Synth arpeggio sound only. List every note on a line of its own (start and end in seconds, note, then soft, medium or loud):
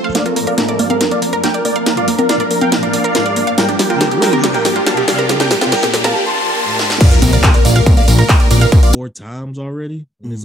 0.04 0.10 F5 loud
0.15 0.19 A#3 medium
0.26 0.29 F4 medium
0.36 0.46 A#3 medium
0.47 0.53 A#4 medium
0.58 0.64 A#3 medium
0.69 0.75 D5 medium
0.79 0.83 A#3 medium
0.90 0.96 F5 loud
1.01 1.04 A#3 medium
1.11 1.18 A#3 medium
1.22 1.31 A#3 medium
1.33 1.39 A#4 loud
1.44 1.47 A#3 loud
1.54 1.60 D5 medium
1.65 1.71 A#3 medium
1.76 1.82 F5 loud
1.86 1.90 A#3 medium
1.97 2.01 F4 medium
2.08 2.17 A#3 medium
2.19 2.25 A#4 medium
2.29 2.35 A#3 medium
2.40 2.46 D5 medium
2.51 2.54 A#3 medium
2.61 2.68 F5 loud
2.72 2.76 A#3 medium
2.83 2.89 A#3 medium
2.94 3.03 A#3 medium
3.04 3.10 A#4 loud
3.15 3.19 A#3 loud
3.26 3.32 D5 medium
3.36 3.43 A#3 medium
3.47 3.53 F5 loud
3.58 3.62 G3 medium
3.69 3.72 D4 medium
3.79 3.89 G3 medium
3.90 3.96 F4 medium
4.01 4.07 G3 medium
4.11 4.18 G4 medium
4.22 4.26 G3 medium
4.33 4.39 A#4 loud
4.44 4.47 G3 medium
4.54 4.60 G3 medium
4.65 4.74 G3 medium
4.76 4.82 F4 loud
4.86 4.90 G3 loud
4.97 5.03 G4 medium
5.08 5.14 G3 medium
5.19 5.25 A#4 loud
5.29 5.33 G3 medium
5.40 5.44 D4 medium
5.51 5.60 G3 medium
5.61 5.68 F4 medium
5.72 5.78 G3 medium
5.83 5.89 G4 medium
5.94 5.97 G3 medium
6.04 6.10 A#4 loud
7.01 7.04 A#3 medium
7.11 7.15 F4 medium
7.22 7.31 A#3 medium
7.33 7.39 A#4 medium
7.44 7.50 A#3 medium
7.54 7.60 D5 medium
7.65 7.69 A#3 medium
7.76 7.82 F5 loud
7.86 7.90 A#3 medium
7.97 8.03 A#3 medium
8.08 8.17 A#3 medium
8.19 8.25 A#4 loud
8.29 8.33 A#3 loud
8.40 8.46 D5 medium
8.51 8.57 A#3 medium
8.61 8.68 F5 loud
8.72 8.76 A#3 medium
8.83 8.87 F4 medium